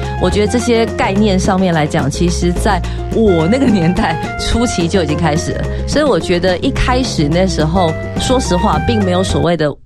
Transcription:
Already playing: C2 G#3 G#4 C5
0.03 G#5, high bongo, high conga, high timbale, long guiro, maracas
0.17 F3 F4 F5, high bongo, high conga, maracas
0.31 F2 G#3 G#4 C5, high bongo, low bongo, high conga, high timbale, low timbale, short guiro, maracas
0.45 F3 F4 F5 G5, high bongo, high conga, short guiro, maracas
0.59 F5, high bongo, high conga, high timbale, long guiro, maracas
0.74 F3 F4 D#5 F5, high bongo, high conga, maracas
0.87 high bongo, high conga, high timbale, low timbale, short guiro, maracas
1.02 C2 G#3 G#4 C5, high conga, short guiro, maracas
1.16 G#3 G#4 C5, high bongo, high conga, high timbale, long guiro, maracas
1.30 G#3 G#4 C5, high bongo, high conga, maracas
1.44 F2, high bongo, low bongo, high conga, high timbale, low timbale, short guiro, maracas
1.58 G#3 G#4 C5, high bongo, high conga, high timbale, short guiro, maracas
1.72 F3 F4 F5, high bongo, high conga, long guiro, maracas
1.85 G#3 G#4 C5, high bongo, high conga, high timbale, maracas
1.99 high bongo, high conga, high timbale, low timbale, short guiro, maracas
2.14 C2 G#3 G#4 C5, high conga, short guiro, maracas
2.28 high bongo, high conga, high timbale, long guiro, maracas
2.42 F3 F4 F5, high bongo, high conga, maracas
2.55 A#1 G#3 G#4 C5, high bongo, low bongo, high conga, high timbale, low timbale, short guiro, maracas
2.69 F3 F4 F5, high bongo, high conga, short guiro, maracas
2.84 high bongo, high conga, high timbale, long guiro, maracas
2.97 F3 F4 F5, high bongo, high conga, maracas
3.12 high bongo, high conga, high timbale, low timbale, short guiro, maracas
3.25 F2 G#3 G#4 A#4 F5, high conga, short guiro, maracas
3.39 G#3 G#4 A#4, high bongo, high conga, high timbale, long guiro, maracas
3.53 G#3 G#4 A#4, high bongo, high conga, maracas
3.66 A#1 G5, high bongo, low bongo, high conga, high timbale, low timbale, short guiro, maracas
3.81 G#3 G#4 A#4, high bongo, high conga, high timbale, short guiro, maracas
3.94 F3 F4 F5 G#5, high bongo, high conga, long guiro, maracas
4.09 G#3 G#4 A#4, high bongo, high conga, high timbale, maracas
4.23 F5, high bongo, high conga, high timbale, low timbale, short guiro, maracas
4.37 F2 G#3 G#4 A#4, high conga, short guiro, maracas
4.51 F5, high bongo, high conga, high timbale, long guiro, maracas
4.66 F3 F4 F5, high bongo, high conga, maracas
4.79 F2 G#3 G#4 A#4, high bongo, low bongo, high conga, high timbale, low timbale, short guiro, maracas
4.94 F3 F4 D#5 F5, high bongo, high conga, short guiro, maracas
5.08 C5, high bongo, high conga, high timbale, long guiro, maracas
5.22 F3 F4 D#5 F5, high bongo, high conga, maracas
5.36 high bongo, high conga, high timbale, low timbale, short guiro, maracas
5.49 C2 G#3 G#4 C5, high conga, short guiro, maracas
5.63 G#3 G#4 C5, high bongo, high conga, high timbale, long guiro, maracas
5.78 G#3 G#4 C5, high bongo, high conga, maracas
5.91 F2, high bongo, low bongo, high conga, high timbale, low timbale, short guiro, maracas
6.06 G#3 G#4 C5, high bongo, high conga, high timbale, short guiro, maracas
6.20 F3 F4 F5, high bongo, high conga, long guiro, maracas
6.34 G#3 G#4 C5, high bongo, high conga, high timbale, maracas
6.48 high bongo, high conga, high timbale, low timbale, short guiro, maracas
6.62 C2 G#3 G#4 C5, high conga, short guiro, maracas
6.75 high bongo, high conga, high timbale, long guiro, maracas
6.90 F3 F4 F5, high bongo, high conga, maracas
7.03 C2 G#3 G#4 C5, high bongo, low bongo, high conga, high timbale, low timbale, short guiro, maracas
7.18 E3 E4 E5, high bongo, high conga, short guiro, maracas
7.32 high bongo, high conga, high timbale, long guiro, maracas
7.46 E3 E4 E5, high bongo, high conga, maracas
7.60 high bongo, high conga, high timbale, low timbale, short guiro, maracas
7.74 G2 G3 G4 A#4 E5, high conga, short guiro, maracas
7.88 G3 G4 A#4, high bongo, high conga, high timbale, long guiro, maracas
8.02 G3 G4 A#4, high bongo, high conga, maracas
8.16 C2 G5, high bongo, low bongo, high conga, high timbale, low timbale, short guiro, maracas
8.30 G3 G4 A#4, high bongo, high conga, high timbale, short guiro, maracas
8.45 E3 E4 E5 A#5, high bongo, high conga, long guiro, maracas
8.58 G3 G4 A#4, high bongo, high conga, high timbale, maracas
8.73 G5, high bongo, high conga, high timbale, low timbale, short guiro, maracas
8.86 G2 G3 G4 A#4, high conga, short guiro, maracas
9.01 D#5, high bongo, high conga, high timbale, long guiro, maracas
9.15 E3 E4 E5, high bongo, high conga, maracas
9.29 F2 G3 G4 A#4 G5, high bongo, low bongo, high conga, high timbale, low timbale, short guiro, maracas

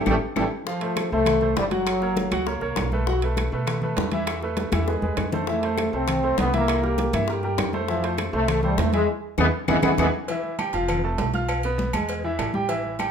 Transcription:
0.06 A1 E3 G3 A3 E4 G4 A4, low bongo, high conga, high timbale, claves
0.36 A1 E3 G3 A3 E4 G4 A4, low bongo, high conga, high timbale, claves
0.66 F3 F4 F5, high bongo, high conga
0.81 A3 A4 C5, high conga, high timbale
0.96 high bongo, high conga, high timbale, low timbale, claves
1.11 C2 A3 A4 C5, high conga
1.26 high bongo, high conga, low conga, high timbale, claves
1.41 A3 A4 C5, high conga, low conga
1.56 F#1 G3, high bongo, low bongo, high conga, high timbale, low timbale
1.71 F#3 F#4 F#5, high conga, high timbale
1.86 high bongo, high conga, high timbale, claves
2.01 A#3 A#4 C#5, high bongo, high conga
2.17 high bongo, high conga, high timbale, low timbale
2.31 C#2 F#3 F#4 F#5, high conga, high timbale, claves
2.46 A#3 A#4 C#5, high bongo, high conga
2.61 C2 A#3 A#4 C#5, high bongo, high conga
2.76 B1, high bongo, low bongo, high conga, high timbale, low timbale, claves
2.92 A3 A4 B4, high bongo, high conga
3.07 F#3 F#4 F#5, high bongo, high conga
3.22 A3 A4 B4, high conga, high timbale
3.37 high bongo, high conga, high timbale, low timbale, claves
3.52 B2 A3 A4 B4, high conga
3.67 high bongo, high conga, low conga, high timbale, claves
3.82 A3 A4 B4, high conga, low conga
3.97 E2, high bongo, low bongo, high conga, high timbale, low timbale
4.12 E3 E4 E5, high conga, high timbale
4.27 high bongo, high conga, high timbale, claves
4.42 A3 A4 B4, high bongo, high conga
4.57 high bongo, high conga, high timbale, low timbale
4.72 E2 E3 E4 E5, high bongo, high conga, high timbale, claves
4.88 G#3 G#4 B4, high bongo, high conga
5.02 E2 G#3 G#4 B4, high conga
5.17 F2, low bongo, high timbale, low timbale, claves
5.32 A3 A4 C5, low bongo, low conga
5.47 E3 A3 E4 E5, high bongo
5.63 A3 A4 C5, high conga, high timbale
5.78 high bongo, high conga, high timbale, low timbale, claves
5.93 C2 A3 C4 A4 C5, high conga
6.08 high bongo, high conga, low conga, high timbale, claves
6.23 A3 A4 C5, high conga
6.38 C2 B3, high bongo, low bongo, high conga, high timbale, low timbale
6.53 E3 A#3 E4 E5, high conga, high timbale
6.68 high bongo, high conga, high timbale, claves
6.83 G3 G4 A#4, high bongo, high conga
6.98 high bongo, high conga, high timbale, low timbale
7.13 G2 E3 E4 E5, high conga, high timbale, claves
7.28 G3 G4 A#4, high bongo
7.43 G3 G4 A#4, high bongo, high conga
7.58 F2, high bongo, low bongo, high conga, high timbale, low timbale, claves
7.73 A3 A4 C5, high bongo, high conga
7.88 E3 F3 E4 E5, high bongo, high conga
8.03 A3 A4 C5, high conga, high timbale
8.18 high bongo, high conga, high timbale, low timbale, claves
8.33 C2 A3 A4 C5, high conga
8.48 A3, high bongo, high conga, low conga, high timbale, claves
8.63 G3 A3 A4 C5, high conga, low conga
8.78 E2 A3, high bongo, low bongo, high conga, high timbale, low timbale
8.93 E3 G#3 E4 E5, high conga, high timbale
9.38 E2 E3 G#3 B3 E4 G#4 B4, low bongo, low conga, high timbale, claves
9.68 E2 E3 G#3 B3 E4 G#4 B4, low bongo, low conga, high timbale, claves
9.82 E2 E3 G#3 B3 E4 G#4 B4, low bongo, low conga, high timbale, claves
9.98 E2 E3 G#3 B3 E4 G#4 B4, low bongo, low conga, high timbale, claves
10.28 E3 E4 E5, cowbell, high conga, low agogo
10.43 high conga
10.59 G3 G4 G5, cowbell, high conga, low timbale, low agogo, claves
10.73 F1 F3 F4 F5, cowbell, high conga, low agogo
10.88 cowbell, high conga, low conga, low agogo, claves
11.04 A3 A4 A5, high conga
11.18 B1, cowbell, high conga, low timbale, low agogo
11.34 F4 F5 F6, cowbell, high conga
11.49 cowbell, high conga, low agogo, claves
11.63 B3 B4 B5, high conga, low agogo
11.78 cowbell, high conga, low timbale
11.93 E2 G#3 G#4 G#5, cowbell, high conga, low agogo, claves
12.09 cowbell, high conga, low agogo
12.24 E3 E4 E5, high conga
12.39 A1, cowbell, high conga, low timbale, low agogo, claves
12.54 G3 G4 G5, high conga
12.69 E3 E4 E5, cowbell, high conga, low agogo
12.84 high conga
12.99 G3 G4 G5, cowbell, high conga, low timbale, low agogo, claves

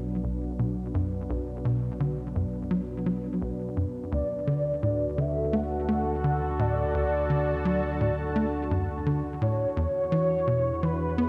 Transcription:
Already playing: B1 B2 F#3 D4 B4 F#5
0.24 B1
0.59 B2
0.95 F#2
1.30 B1
1.65 B2
2.00 D3
2.36 F#2
2.71 F#3
3.06 F#3
3.42 B1
3.77 F#2
4.12 D2 D3 D5
4.45 D3 F#4
4.62 A4
4.83 A2
5.18 D3 E5
5.53 A3 F#5
5.78 A5
5.89 A3
6.24 D3
6.59 A2 D5
6.94 D2
7.30 D3
7.65 F#3
8.01 A2
8.36 A3
8.71 F#2
9.06 D3
9.41 A2 C#5
9.77 E2 E3
10.12 E3
10.18 E4
10.47 B2
10.54 G#4
10.70 B5
10.83 E3 B4
11.18 B3

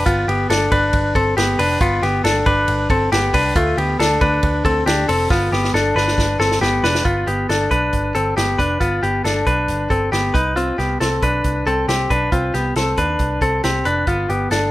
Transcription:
0.06 G1 B3 F4, kick, hi-hat pedal, ride
0.28 G1 B3 G4, ride
0.50 G1 D4 A4, snare, ride
0.72 G1 D4 B4, kick, ride
0.93 G1, kick, ride
1.15 G1 C4 A4, kick, ride
1.37 G1 B3 G4, snare, ride
1.59 F1 D4 B4, open hi-hat, ride
1.81 G1 B3 F4, kick, hi-hat pedal, ride
2.03 G1 B3 G4, snare, ride
2.24 G1 D4 A4, snare, ride
2.46 G1 D4 B4, kick, ride
2.68 G1, ride
2.90 G1 C4 A4, kick, ride
3.12 G1 B3 G4, snare, ride
3.34 C2 D4 B4, kick, open hi-hat, ride
3.56 D2 A3 F4, kick, hi-hat pedal, ride
3.77 D2 B3 G4, ride
3.99 D2 D4 A4, snare, ride
4.21 D2 D4 B4, kick, ride
4.43 D2, kick, ride
4.65 D2 C4 A4, kick, ride
4.86 D2 D4 G4, snare, ride
5.09 F1 C4 A4, open hi-hat, ride
5.30 G1 B3 F4, kick, snare
5.52 G1 B3 G4, snare
5.64 snare
5.74 G1 D4 A4, snare
5.96 G1 D4 B4, snare
6.08 snare
6.18 G1, kick, snare
6.39 G1 C4 A4, snare
6.51 snare
6.61 G1 B3 G4, snare
6.83 F1 D4 B4, snare
6.95 snare
7.05 G1 B3 F4, kick, closed hi-hat
7.27 G1 B3 G4, closed hi-hat
7.49 G1 D4 A4, snare, closed hi-hat
7.71 B1 D4 B4, kick, closed hi-hat
7.93 G1, kick, closed hi-hat
8.15 G1 C4 A4, closed hi-hat
8.37 G1 B3 G4, snare, closed hi-hat
8.59 F1 D4 B4, kick, closed hi-hat
8.80 G1 B3 F4, kick, closed hi-hat
9.03 G1 B3 G4, closed hi-hat
9.24 G1 D4 A4, snare, closed hi-hat
9.46 B1 D4 B4, kick, closed hi-hat
9.68 G1, closed hi-hat
9.90 G1 C4 A4, kick, closed hi-hat
10.12 G1 B3 G4, snare, closed hi-hat
10.34 C2 D#4 B4, kick, closed hi-hat
10.56 C4 F4, closed hi-hat
10.78 C2 B3 G4, snare, closed hi-hat
11.00 C2 C4 A4, snare, closed hi-hat
11.22 B1 D4 B4, kick, closed hi-hat
11.44 C2, kick, closed hi-hat
11.66 C2 C4 A4, closed hi-hat
11.88 C2 C4 G4, snare, closed hi-hat
12.10 B1 D4 B4, kick, closed hi-hat
12.32 C2 C4 F4, kick, closed hi-hat
12.54 C2 B3 G4, snare, closed hi-hat
12.76 C2 C4 A4, snare, closed hi-hat
12.97 D#2 D4 B4, kick, closed hi-hat
13.19 C2, kick, closed hi-hat
13.41 C2 C4 A4, kick, closed hi-hat
13.64 C2 C4 G4, snare, closed hi-hat
13.85 F1 D4 B4, closed hi-hat
14.07 G1 B3 F4, kick, closed hi-hat
14.29 G1 B3 G4, closed hi-hat
14.51 G1 D4 A4, snare, closed hi-hat

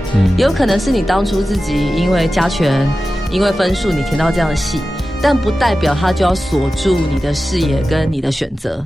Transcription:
Already playing: D#1 A#2 D#3 G3 A#3 D#4 G4 A#4
0.04 snare, shaker
0.25 kick, ride, shaker
0.49 shaker
0.68 G3 A#3 D#4 F4, snare, ride, shaker
0.91 shaker
1.11 D#1, ride
1.33 shaker
1.54 D1 D3 F3 G#3 D4 F4 G#4 C5, kick, ride, shaker
1.76 shaker
1.98 ride
2.19 shaker
2.40 G#3 F4 G#4, snare, ride, shaker
2.44 D5
2.63 shaker
2.83 D#1 D#5, ride
3.05 shaker
3.26 G#3 D4 F4 A#4 D5, kick, shaker
3.47 shaker
3.69 D1 F5, kick, ride, shaker
3.91 shaker
4.11 D3 G#3 F4 G#4, snare, shaker
4.34 shaker
4.56 kick, ride
4.60 D#5
4.76 shaker
4.99 C2 G2 C3 G3 C4 D#4 G4, kick, shaker
5.20 shaker
5.43 D5, ride
5.64 D2, shaker
5.85 C4 D4 D#4 G4, snare, ride, shaker
6.07 shaker
6.30 C2 C5, kick, ride
6.51 shaker
6.72 C2 C4 D4 D#4 G4, kick, ride, shaker
6.94 snare, shaker
7.17 kick, ride, shaker
7.40 shaker
7.60 C4 D4 D#4 A#4, high tom, shaker
7.84 mid tom, shaker
8.07 D#1, mid tom

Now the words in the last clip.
嗯，有可能是你当初自己因为加权、因为分数，你填到这样的系，但不代表他就要锁住你的视野跟你的选择。